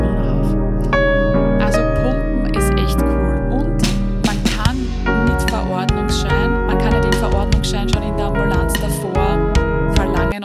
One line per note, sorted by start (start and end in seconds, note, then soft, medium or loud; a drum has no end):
0.00 4.62 A#2 medium
0.00 4.62 C#3 medium
0.00 1.34 G3 soft
0.00 4.61 G3 medium
0.00 1.34 A#3 soft
0.00 1.35 C#4 soft
0.00 4.61 D#4 medium
0.00 4.67 B4 medium
0.00 0.93 C#5 medium
0.00 0.89 D#5 medium
0.11 0.89 D#1 medium
0.93 1.31 E1 medium
0.93 1.77 C#5 medium
1.34 2.53 D#1 medium
1.34 2.53 G3 soft
1.34 2.53 A#3 soft
1.34 2.53 C#4 soft
1.74 2.52 D#5 medium
2.56 3.36 A#1 medium
2.56 4.19 G4 medium
2.98 3.36 G3 soft
2.98 3.36 A#3 soft
2.98 3.36 C#4 soft
3.40 4.20 D#1 medium
3.83 snare soft
4.23 4.62 E1 medium
4.23 snare medium
4.45 snare medium
4.65 5.23 F#1 medium
4.65 7.90 C#3 medium
4.65 7.90 F#3 medium
4.65 7.90 A#3 medium
4.65 7.90 F#4 medium
4.65 kick medium
4.65 floor tom medium
4.65 crash medium
5.06 6.69 A#3 soft
5.06 6.70 C#4 soft
5.06 6.70 F#4 soft
5.06 5.91 A#4 medium
5.27 5.65 A#1 medium
5.27 floor tom medium
5.48 cross-stick loud
5.89 6.27 G#1 medium
5.89 6.27 G#4 medium
5.89 kick medium
5.89 floor tom soft
6.09 floor tom medium
6.29 7.49 F#1 medium
6.29 6.90 A#4 medium
6.29 floor tom medium
6.71 7.08 A#3 soft
6.71 7.08 C#4 soft
6.71 7.08 F#4 soft
6.91 7.49 A#4 medium
6.91 floor tom medium
7.12 cross-stick medium
7.32 floor tom medium
7.52 7.90 D#1 medium
7.52 kick medium
7.93 8.50 E1 medium
7.93 10.32 C#3 medium
7.93 10.32 E3 medium
7.93 10.32 G#3 medium
7.93 9.95 G#3 soft
7.93 9.95 C#4 soft
7.93 10.32 E4 medium
7.93 9.95 E4 soft
7.93 kick medium
7.93 floor tom medium
8.35 9.18 A#4 medium
8.54 8.92 G#1 medium
8.54 floor tom medium
8.75 cross-stick loud
9.15 9.53 F#1 medium
9.15 9.24 G#4 medium
9.15 floor tom soft
9.55 10.32 E1 medium
9.55 10.14 A#4 medium
9.55 kick medium
9.55 floor tom medium
9.96 10.32 G#3 soft
9.96 10.32 C#4 soft
9.96 10.32 E4 soft
9.96 kick medium
10.16 10.32 A#4 medium
10.16 floor tom medium